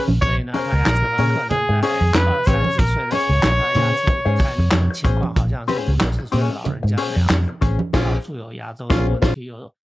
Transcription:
0.00 0.11 C#4 medium
0.08 0.20 A#1 medium
0.08 muted hollow-body jazz guitar stroke soft
0.08 high conga medium
0.22 0.37 A#1 loud
0.22 0.36 C#5 loud
0.22 kick loud
0.22 closed hi-hat medium
0.22 muted conga medium
0.54 0.72 C#4 medium
0.54 0.73 G#4 medium
0.54 1.46 A#4 loud
0.54 0.73 C5 medium
0.54 open hi-hat medium
0.54 muted conga medium
0.72 0.84 C#2 medium
0.85 1.02 A#1 loud
0.85 snare loud
0.85 clap medium
0.85 closed hi-hat medium
0.85 high conga medium
1.04 muted hollow-body jazz guitar stroke soft
1.18 1.34 A#2 loud
1.18 1.36 C#4 medium
1.18 1.36 G#4 medium
1.18 1.35 C#5 loud
1.18 open hi-hat medium
1.18 muted conga soft
1.36 muted hollow-body jazz guitar stroke medium
1.50 1.80 G#4 loud
1.50 muted fingered electric bass stroke soft
1.50 muted hollow-body jazz guitar stroke soft
1.50 closed hi-hat medium
1.50 muted conga medium
1.50 low conga medium
1.69 1.81 G#2 medium
1.69 muted hollow-body jazz guitar stroke medium
1.82 2.01 C#4 medium
1.82 2.17 G#4 medium
1.82 2.01 G#4 medium
1.82 2.01 C5 medium
1.82 open hi-hat medium
2.01 2.12 F2 loud
2.01 muted hollow-body jazz guitar stroke medium
2.14 2.30 F2 medium
2.14 2.48 B4 loud
2.14 muted hollow-body jazz guitar stroke soft
2.14 snare loud
2.14 clap loud
2.14 clap medium
2.14 closed hi-hat medium
2.14 high conga medium
2.34 muted hollow-body jazz guitar stroke medium
2.47 2.62 A1 loud
2.47 2.69 C#4 medium
2.47 2.65 G#4 medium
2.47 2.65 C5 medium
2.47 2.80 C#5 loud
2.47 kick loud
2.47 closed hi-hat medium
2.64 muted hollow-body jazz guitar stroke soft
2.64 high conga medium
2.79 2.94 A#1 loud
2.79 3.13 A#4 medium
2.79 kick loud
2.79 closed hi-hat medium
2.79 muted conga medium
3.11 3.29 C#4 medium
3.11 3.30 G#4 loud
3.11 5.05 C#5 loud
3.11 3.30 C#5 loud
3.11 open hi-hat medium
3.11 muted conga medium
3.29 3.41 C#2 medium
3.43 3.58 A#1 medium
3.43 snare loud
3.43 clap medium
3.43 closed hi-hat medium
3.43 high conga medium
3.62 muted hollow-body jazz guitar stroke soft
3.74 3.90 A#2 loud
3.74 3.94 C#4 medium
3.74 3.94 G#4 medium
3.74 3.94 C5 loud
3.74 open hi-hat medium
3.74 muted conga soft
3.74 low conga loud
3.95 muted hollow-body jazz guitar stroke medium
4.07 muted fingered electric bass stroke soft
4.07 muted hollow-body jazz guitar stroke soft
4.07 kick loud
4.07 closed hi-hat medium
4.07 muted conga medium
4.25 4.38 G#2 medium
4.25 4.39 C#4 medium
4.25 4.40 G#4 medium
4.25 4.40 C5 medium
4.39 muted hollow-body jazz guitar stroke soft
4.39 kick loud
4.39 open hi-hat medium
4.58 4.70 F2 loud
4.58 muted hollow-body jazz guitar stroke soft
4.71 4.87 F2 loud
4.71 muted hollow-body jazz guitar stroke medium
4.71 snare loud
4.71 clap medium
4.71 clap loud
4.71 closed hi-hat medium
4.71 high conga medium
4.90 muted hollow-body jazz guitar stroke soft
5.04 5.20 A1 medium
5.04 5.22 C#4 medium
5.04 5.22 G#4 medium
5.04 5.21 C5 loud
5.04 kick loud
5.04 closed hi-hat medium
5.22 muted hollow-body jazz guitar stroke soft
5.22 high conga medium
5.36 5.52 A#1 loud
5.36 kick loud
5.36 closed hi-hat medium
5.36 muted conga medium
5.68 5.90 C#4 medium
5.68 5.90 G#4 medium
5.68 5.90 C5 medium
5.68 open hi-hat medium
5.68 muted conga medium
5.88 5.99 C#2 medium
6.00 6.16 A#1 medium
6.00 snare loud
6.00 clap medium
6.00 closed hi-hat medium
6.00 high conga medium
6.19 muted hollow-body jazz guitar stroke medium
6.32 6.48 A#2 loud
6.32 6.54 C#4 medium
6.32 6.50 G#4 medium
6.32 6.50 C#5 loud
6.32 open hi-hat medium
6.32 muted conga soft
6.51 muted hollow-body jazz guitar stroke medium
6.64 muted hollow-body jazz guitar stroke soft
6.64 muted fingered electric bass stroke soft
6.64 closed hi-hat medium
6.64 muted conga medium
6.64 low conga medium
6.83 6.95 G#2 medium
6.83 muted hollow-body jazz guitar stroke medium
6.97 7.15 C#4 medium
6.97 7.15 G#4 medium
6.97 7.15 C5 medium
6.97 open hi-hat loud
7.16 7.28 F2 medium
7.16 muted hollow-body jazz guitar stroke medium
7.29 7.45 F2 medium
7.29 muted hollow-body jazz guitar stroke soft
7.29 snare loud
7.29 clap loud
7.29 closed hi-hat medium
7.29 high conga medium
7.48 muted hollow-body jazz guitar stroke soft
7.61 7.77 A1 loud
7.61 7.79 C#4 medium
7.61 7.79 G#4 medium
7.61 7.78 C5 medium
7.61 kick medium
7.61 closed hi-hat medium
7.79 muted hollow-body jazz guitar stroke medium
7.79 high conga medium
7.93 8.16 A#1 loud
7.93 8.16 C#4 loud
7.93 8.11 F4 medium
7.93 8.16 G#4 loud
7.93 8.17 C5 loud
7.93 kick loud
7.93 snare loud
7.93 crash medium
8.90 9.13 A#1 loud
8.90 9.12 C#4 loud
8.90 9.07 F4 loud
8.90 9.13 G#4 medium
8.90 9.13 C5 loud
8.90 kick loud
8.90 snare loud
9.22 9.34 A#1 medium
9.22 9.34 C#4 medium
9.22 9.34 F4 loud
9.22 9.34 G#4 medium
9.22 9.34 C5 loud
9.22 kick loud
9.22 snare loud

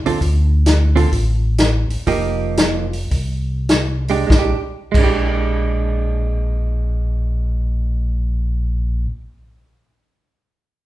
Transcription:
0.04 0.12 C2 soft
0.04 0.19 D3 medium
0.04 0.19 C4 medium
0.04 0.19 F4 medium
0.04 0.19 A4 medium
0.04 open hi-hat soft
0.21 1.07 D2 medium
0.21 kick soft
0.21 open hi-hat soft
0.66 snare medium
0.66 closed hi-hat medium
0.96 1.09 D3 medium
0.96 1.09 C4 medium
0.96 1.09 F4 medium
0.96 1.10 A4 medium
0.96 open hi-hat soft
1.12 1.86 A1 medium
1.12 kick soft
1.12 open hi-hat soft
1.58 snare medium
1.58 closed hi-hat medium
1.88 1.97 A1 soft
1.88 open hi-hat soft
2.07 3.07 F1 medium
2.07 2.85 F3 medium
2.07 2.86 A#3 medium
2.07 2.86 D#4 medium
2.07 2.86 G4 medium
2.07 kick soft
2.07 open hi-hat soft
2.57 snare medium
2.57 closed hi-hat medium
2.93 open hi-hat soft
3.11 4.25 C2 medium
3.11 kick soft
3.11 open hi-hat soft
3.69 snare medium
3.69 closed hi-hat soft
4.08 4.26 G#3 soft
4.08 4.28 D4 medium
4.08 4.28 G4 medium
4.08 open hi-hat soft
4.27 4.53 A#1 medium
4.27 4.53 G#3 medium
4.27 kick medium
4.27 snare medium
4.34 4.57 D4 medium
4.39 4.59 G4 medium
4.92 9.07 A#1 medium
4.92 9.09 G#3 medium
4.92 kick medium
4.92 crash medium
4.99 9.16 D4 medium
5.04 9.20 G4 medium

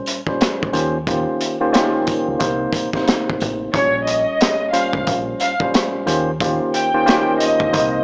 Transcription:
0.00 0.19 A#2 medium
0.00 0.19 G3 medium
0.00 0.19 C#4 medium
0.00 0.19 C5 loud
0.06 closed hi-hat medium
0.06 sleigh bells medium
0.27 0.74 A#2 medium
0.27 0.74 G3 medium
0.27 0.72 C#4 medium
0.27 0.72 C5 loud
0.27 kick medium
0.41 cross-stick medium
0.41 snare loud
0.41 closed hi-hat medium
0.41 sleigh bells medium
0.63 kick loud
0.73 1.25 D#2 medium
0.73 0.96 D#3 medium
0.73 0.97 A#3 medium
0.73 0.97 C#4 medium
0.73 0.97 F4 medium
0.73 0.97 G4 medium
0.73 0.97 C5 loud
0.73 closed hi-hat medium
0.73 sleigh bells medium
1.07 1.56 D#3 medium
1.07 1.56 A#3 medium
1.07 1.56 C#4 medium
1.07 1.57 F4 medium
1.07 1.57 G4 medium
1.07 1.57 C5 loud
1.07 kick loud
1.07 closed hi-hat medium
1.07 sleigh bells soft
1.41 closed hi-hat medium
1.41 sleigh bells medium
1.60 1.71 D#3 medium
1.60 1.71 A#3 medium
1.60 1.71 C#4 medium
1.60 1.71 F4 medium
1.60 1.72 G4 medium
1.60 1.72 C5 loud
1.72 2.40 D#3 medium
1.72 2.38 A#3 medium
1.72 2.40 C#4 medium
1.72 2.40 F4 medium
1.72 2.40 G4 medium
1.72 2.39 C5 loud
1.72 snare loud
1.72 closed hi-hat medium
1.72 sleigh bells soft
1.76 cross-stick medium
2.07 kick medium
2.07 closed hi-hat medium
2.07 sleigh bells medium
2.28 2.38 C#2 medium
2.39 2.66 C2 loud
2.39 2.89 C3 loud
2.39 2.89 A#3 medium
2.39 2.89 D#4 medium
2.39 2.89 C5 loud
2.39 kick medium
2.39 closed hi-hat medium
2.39 sleigh bells medium
2.73 kick loud
2.73 closed hi-hat medium
2.73 sleigh bells medium
2.93 3.69 C3 medium
2.93 3.69 A#3 medium
2.93 3.69 D#4 medium
2.93 3.69 C5 loud
2.93 kick medium
2.93 snare soft
3.08 cross-stick medium
3.08 snare loud
3.08 closed hi-hat medium
3.08 sleigh bells medium
3.30 kick loud
3.40 3.67 A1 medium
3.40 kick medium
3.40 closed hi-hat medium
3.40 sleigh bells medium
3.74 4.25 A#1 loud
3.74 4.68 A#2 medium
3.74 4.68 G3 medium
3.74 4.69 C#4 medium
3.74 4.04 C#5 loud
3.74 4.69 C#5 loud
3.74 kick loud
3.74 closed hi-hat medium
3.74 sleigh bells soft
4.05 4.69 D#5 medium
4.05 closed hi-hat medium
4.05 sleigh bells medium
4.40 cross-stick medium
4.40 snare loud
4.40 closed hi-hat loud
4.40 sleigh bells medium
4.72 5.52 A#2 medium
4.72 5.52 G3 medium
4.72 5.52 C#4 medium
4.72 5.53 C5 loud
4.72 5.03 F5 medium
4.72 closed hi-hat medium
4.72 sleigh bells medium
4.93 5.03 C#2 medium
4.93 kick medium
5.07 5.33 A#1 loud
5.07 kick loud
5.07 closed hi-hat medium
5.07 sleigh bells medium
5.40 5.59 F5 medium
5.40 closed hi-hat medium
5.40 sleigh bells medium
5.60 6.07 A#2 loud
5.60 6.07 G3 medium
5.60 6.05 C#4 medium
5.60 6.06 C5 loud
5.60 kick loud
5.74 cross-stick medium
5.74 snare loud
5.74 closed hi-hat loud
5.74 sleigh bells medium
6.06 6.58 D#2 loud
6.06 6.30 D#3 loud
6.06 6.30 A#3 medium
6.06 6.30 C#4 medium
6.06 6.30 F4 medium
6.06 6.30 G4 medium
6.06 6.30 C5 loud
6.06 closed hi-hat medium
6.06 sleigh bells medium
6.40 6.90 D#3 medium
6.40 6.90 A#3 medium
6.40 6.90 C#4 medium
6.40 6.90 F4 medium
6.40 6.90 G4 medium
6.40 6.90 C5 loud
6.40 kick loud
6.40 closed hi-hat medium
6.40 sleigh bells soft
6.74 7.37 G5 medium
6.74 closed hi-hat medium
6.74 sleigh bells medium
6.94 7.04 D#3 medium
6.94 7.04 A#3 medium
6.94 7.04 C#4 medium
6.94 7.05 F4 medium
6.94 7.05 G4 medium
6.94 7.05 C5 loud
7.05 7.73 D#3 loud
7.05 7.71 A#3 medium
7.05 7.73 C#4 medium
7.05 7.73 F4 medium
7.05 7.73 G4 medium
7.05 7.72 C5 loud
7.05 snare loud
7.05 closed hi-hat loud
7.05 sleigh bells medium
7.10 cross-stick medium
7.40 8.03 D#5 medium
7.40 closed hi-hat medium
7.40 sleigh bells medium
7.60 7.70 C#2 medium
7.60 kick medium
7.72 7.99 C2 loud
7.72 8.03 C3 loud
7.72 8.03 A#3 medium
7.72 8.03 D#4 medium
7.72 8.03 C5 loud
7.72 kick loud
7.72 closed hi-hat medium
7.72 sleigh bells medium

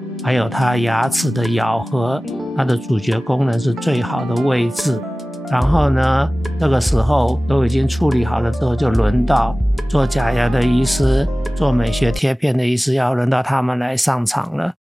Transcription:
0.00 2.25 E3 medium
0.00 2.25 G3 medium
0.00 2.22 B3 medium
0.00 2.25 B3 medium
0.00 2.24 D4 medium
0.00 5.58 D4 medium
0.00 2.25 F#4 medium
0.00 2.27 G4 medium
0.19 closed hi-hat medium
0.61 closed hi-hat medium
1.03 closed hi-hat medium
1.44 cross-stick loud
1.44 closed hi-hat medium
1.86 closed hi-hat medium
2.24 8.91 F3 medium
2.24 5.58 G3 medium
2.24 4.72 A#3 medium
2.24 5.58 A#3 medium
2.24 4.74 D4 medium
2.24 closed hi-hat medium
2.30 4.75 F4 medium
2.30 2.38 G4 medium
2.39 4.80 A4 medium
2.70 closed hi-hat medium
3.11 cross-stick loud
3.11 closed hi-hat medium
3.53 closed hi-hat medium
3.77 4.17 C4 medium
3.77 4.17 A4 medium
3.95 closed hi-hat medium
4.19 4.36 A#3 medium
4.19 4.36 G4 medium
4.36 4.60 A3 medium
4.36 4.59 F4 medium
4.36 closed hi-hat medium
4.61 5.58 F3 medium
4.61 5.58 D4 medium
4.78 5.01 D5 medium
4.78 cross-stick loud
4.78 closed hi-hat medium
5.03 5.42 E5 medium
5.20 closed hi-hat medium
5.34 closed hi-hat medium
5.45 5.84 F5 medium
5.45 closed hi-hat medium
5.58 8.89 C4 medium
5.58 8.90 E4 medium
5.58 kick loud
5.62 6.83 D2 loud
5.62 8.92 D3 medium
5.62 8.92 A3 medium
5.62 8.92 C4 medium
5.62 8.92 F4 medium
5.62 closed hi-hat medium
5.66 8.10 A4 medium
6.03 closed hi-hat medium
6.45 cross-stick loud
6.45 closed hi-hat medium
6.86 8.91 D2 loud
6.86 kick medium
6.86 closed hi-hat medium
7.28 closed hi-hat medium
7.70 closed hi-hat medium
8.11 8.35 A4 medium
8.11 cross-stick loud
8.11 closed hi-hat medium
8.36 8.53 C5 medium
8.53 8.76 D5 medium
8.53 closed hi-hat medium
8.78 9.17 F5 medium
8.91 12.19 F3 medium
8.91 11.39 C4 medium
8.91 12.19 C4 medium
8.91 11.40 D#4 medium
8.91 12.19 D#4 medium
8.91 12.19 F4 medium
8.91 kick loud
8.91 closed hi-hat medium
8.95 9.58 F1 loud
8.95 11.42 G4 medium
8.99 11.43 G#3 medium
9.36 closed hi-hat medium
9.60 10.99 F1 loud
9.60 kick loud
9.78 cross-stick loud
9.78 closed hi-hat medium
10.03 10.19 G#3 medium
10.03 10.19 F4 medium
10.20 10.43 A#3 medium
10.20 10.43 G4 medium
10.20 closed hi-hat medium
10.44 10.61 C4 medium
10.44 10.61 G#4 medium
10.62 10.85 G#3 medium
10.62 10.85 F4 medium
10.62 closed hi-hat medium
10.86 12.07 G3 medium
10.86 12.07 D#4 medium
11.03 12.19 F1 loud
11.03 kick loud
11.03 closed hi-hat medium
11.28 11.67 C5 medium
11.45 cross-stick loud
11.45 closed hi-hat medium
11.69 11.86 D5 medium
11.87 12.10 D#5 medium
11.87 closed hi-hat medium
12.11 12.19 C5 medium

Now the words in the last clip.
还有他牙齿的咬合，它的主角功能是最好的位置。然后呢，这个时候都已经处理好了之后，就轮到做假牙的医师、做美学贴片的医师，要轮到他们来上场了。